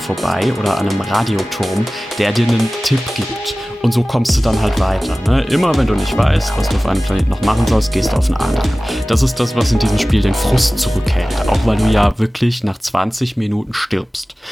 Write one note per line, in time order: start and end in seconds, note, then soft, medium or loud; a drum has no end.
0.00 3.28 D#3 medium
0.00 3.28 G#3 medium
0.00 3.28 B3 medium
0.00 3.32 F#4 medium
0.00 3.28 G#4 medium
0.00 3.32 B4 medium
0.00 3.32 D#5 medium
0.00 riser medium
0.18 0.40 G#1 loud
0.18 open hi-hat loud
0.31 closed hi-hat medium
0.42 0.77 G#1 loud
0.42 snare medium
0.42 closed hi-hat medium
0.55 closed hi-hat soft
0.66 0.84 G#4 medium
0.66 snare medium
0.66 open hi-hat loud
0.80 1.13 F#1 loud
0.80 closed hi-hat medium
0.90 snare medium
0.90 closed hi-hat medium
1.04 closed hi-hat soft
1.14 snare medium
1.14 open hi-hat loud
1.28 closed hi-hat medium
1.39 1.74 G#1 loud
1.39 snare medium
1.39 closed hi-hat medium
1.63 1.80 G#4 medium
1.63 snare medium
1.63 open hi-hat loud
1.76 1.98 G#1 medium
1.76 closed hi-hat soft
1.87 snare medium
1.87 closed hi-hat medium
2.11 snare medium
2.11 open hi-hat loud
2.25 closed hi-hat medium
2.35 snare medium
2.35 closed hi-hat medium
2.49 2.82 G#1 loud
2.49 snare medium
2.49 closed hi-hat soft
2.60 2.77 G#4 medium
2.60 snare medium
2.60 open hi-hat loud
2.73 snare medium
2.73 closed hi-hat medium
2.84 snare loud
2.84 closed hi-hat medium
2.97 snare medium
2.97 closed hi-hat soft
3.08 3.19 G#1 loud
3.08 3.26 G#4 medium
3.08 snare loud
3.08 open hi-hat loud
3.22 snare medium
3.22 closed hi-hat medium
3.32 3.50 G#4 medium
3.56 3.74 G#4 medium
3.81 3.98 G#4 loud
4.05 4.22 G#4 loud
4.29 4.51 G#1 loud
4.29 12.11 D#3 medium
4.29 12.11 G#3 medium
4.29 12.11 B3 medium
4.29 12.11 F#4 medium
4.29 8.15 G#4 medium
4.29 kick loud
4.29 closed hi-hat medium
4.29 crash loud
4.29 sub drop medium
4.42 closed hi-hat soft
4.50 5.00 G#1 loud
4.50 4.71 G#4 loud
4.50 12.11 D#5 medium
4.50 open hi-hat loud
4.57 12.11 B4 medium
4.67 closed hi-hat medium
4.77 kick loud
4.77 snare loud
4.77 closed hi-hat medium
4.91 closed hi-hat soft
5.01 5.13 B1 loud
5.01 open hi-hat loud
5.15 closed hi-hat medium
5.26 kick loud
5.26 closed hi-hat medium
5.50 open hi-hat loud
5.63 closed hi-hat medium
5.74 5.83 F#4 medium
5.74 kick loud
5.74 snare loud
5.74 closed hi-hat medium
5.88 6.10 G#1 loud
5.88 5.94 F#4 medium
5.98 open hi-hat loud
6.12 6.34 A#1 loud
6.12 closed hi-hat medium
6.22 kick loud
6.22 closed hi-hat medium
6.36 6.82 G#1 medium
6.36 closed hi-hat soft
6.47 open hi-hat loud
6.60 closed hi-hat medium
6.71 kick loud
6.71 snare loud
6.71 closed hi-hat medium
6.84 7.18 G#1 loud
6.84 closed hi-hat soft
6.95 open hi-hat loud
7.09 closed hi-hat medium
7.19 kick loud
7.19 closed hi-hat medium
7.33 closed hi-hat soft
7.43 7.66 B1 loud
7.43 snare medium
7.43 open hi-hat loud
7.57 open hi-hat medium
7.67 8.03 G#1 loud
7.67 kick loud
7.67 snare loud
7.67 closed hi-hat medium
7.92 open hi-hat loud
8.05 8.14 G#1 loud
8.05 closed hi-hat medium
8.16 8.39 G#1 loud
8.16 12.02 D#4 medium
8.16 kick loud
8.16 closed hi-hat medium
8.30 closed hi-hat soft
8.40 8.87 G#1 loud
8.40 8.58 G#4 medium
8.40 open hi-hat loud
8.54 closed hi-hat medium
8.64 kick loud
8.64 snare loud
8.64 closed hi-hat medium
8.78 closed hi-hat soft
8.89 9.00 B1 loud
8.89 open hi-hat loud
9.02 closed hi-hat medium
9.13 kick loud
9.13 closed hi-hat medium
9.37 open hi-hat loud
9.51 closed hi-hat medium
9.61 kick loud
9.61 snare loud
9.61 closed hi-hat medium
9.75 9.97 G#1 loud
9.75 9.82 G#4 medium
9.85 9.94 G#4 medium
9.85 open hi-hat loud
9.99 10.21 A#1 loud
9.99 closed hi-hat medium
10.10 kick loud
10.10 closed hi-hat medium
10.23 10.69 G#1 medium
10.23 closed hi-hat soft
10.34 10.72 B4 loud
10.34 open hi-hat loud
10.47 closed hi-hat soft
10.58 kick loud
10.58 snare loud
10.58 closed hi-hat medium
10.72 11.05 G#1 loud
10.72 closed hi-hat soft
10.82 open hi-hat loud
10.96 closed hi-hat soft
11.06 11.42 G#1 loud
11.06 kick loud
11.06 closed hi-hat medium
11.20 closed hi-hat soft
11.30 snare medium
11.30 open hi-hat loud
11.44 11.77 G#1 medium
11.44 open hi-hat medium
11.55 kick loud
11.55 snare loud
11.55 closed hi-hat medium
11.79 12.01 G#1 medium
11.79 open hi-hat loud
11.93 closed hi-hat soft
12.03 12.11 G#1 loud
12.03 12.11 G#4 medium
12.03 kick loud
12.03 closed hi-hat medium